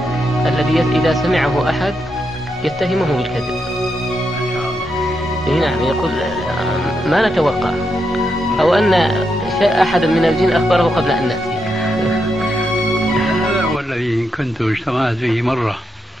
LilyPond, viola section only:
\new Staff \with { instrumentName = "Viola section" } { \time 3/4 \key b \major \tempo 4 = 79 << { dis'2~ dis'8 r8 | fis'4 fis'2 | fis'2 fis'4 | fis'2 fis'4 |
fis'4 fis'2 | \key fis \dorian fis'4 fis'2 | } \\ { r2. | fis4 fis2 | fis2 fis4 | ais2 ais8 gis8 |
fis4 fis2 | fis4 fis2 | } >> }